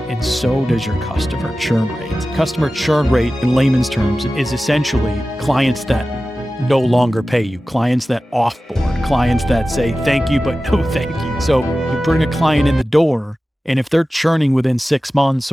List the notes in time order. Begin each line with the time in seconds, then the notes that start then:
Already playing: F#3 D#4 F#4 B4 F#5
0.19 B1 B2 F#3 D#4 D#5, taiko
0.43 B1 B2 F#3 D#4, taiko low-mid
0.66 B1 B2 B5, taiko mid
0.70 F#3 D#4
0.91 B1 B2 F#3 D#4, taiko low
1.14 D#2 D#3 F#3 D#4 F4 A#4 A#5, taiko
1.39 D#2 D#3 F#3 D#4
1.63 D#2 D#3 F#3 D#4
1.86 D#2 D#3 F#3 D#4
2.09 D#2 D#3 F#3 D#4 D#6, taiko
2.34 D#2 D#3 F#3 D#4
2.56 D#2 D#3 F#3 D#4 F6
2.81 D#2 D#3 F#3 D#4 F#6
2.94 F6
3.04 C#2 C#3 G#3 F4 G#4 C#5 D#6, taiko
3.28 C#2 C#3 G#3 F4
3.51 C#2 C#3 G#3 F4
3.75 C#2 C#3 G#3 F4
3.98 C#2 C#3 G#3 F4 C#6, taiko
4.22 C#2 C#3 G#3 F4
4.45 C#2 C#3 G#3 F4 A#5
4.69 C#2 C#3 G#3 F4
4.92 B1 B2 G#3 D#4 D#5 G#5, taiko
5.16 B1 B2 G#3 D#4
5.40 B1 B2 G#3 D#4
5.64 B1 B2 G#3 D#4
5.87 B1 B2 G#3 D#4 F#5, taiko
6.11 B1 B2 G#3 D#4
6.35 B1 B2 G#3 D#4 G#5
6.59 B1 B2 G#3 D#4
6.84 A#2
8.75 E1 E2 G3 E4 G4 B4 G5, concert bass drum, taiko, crash
9.00 E4 G4 B4
9.23 E1 E2 E4 G4 B4, taiko low-mid
9.47 E4 G4 B4, taiko
9.70 E1 E2 G3 E4 G4 B4 E5
9.95 E4 G4 B4
10.19 E1 E2 E4 G4 B4, taiko
10.40 E4 G4
10.45 B4
10.65 E1 E2 G3 E4 G4 B4, taiko
10.91 E4 G4 B4
11.13 E1 E2 E4 G4 B4, taiko low-mid
11.36 E4 G4 B4, taiko
11.61 E1 E2 G3 E4 G4 B4
11.85 E4 G4 B4
12.08 E1 E2 E4 G4 B4, taiko
12.32 E4 G4 B4
12.55 C2 C3 G3 D4 G4 C5, taiko
12.77 G4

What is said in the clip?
and so does your customer churn rate. Customer churn rate in layman's terms is essentially clients that no longer pay you, clients that offboard, clients that say thank you, but no thank you. So you bring a client in the door, and if they're churning within six months